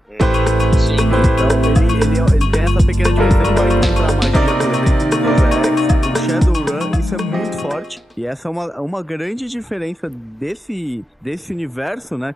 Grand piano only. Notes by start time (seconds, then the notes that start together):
0.20 A3 E4 G4 B4 C5
1.11 A3 E4 G4 B4 C5
3.17 G3 D4 F4 A4 A#4
3.56 G3 D4 F4 A4 C5
4.33 C3 C4 D#4 A#4 D5
5.24 C3 C4 D4 A#4 D5
5.32 D#4
7.31 F3 C4 G4 G#4 D#5
7.70 F3 C4 G4 G#4 D#5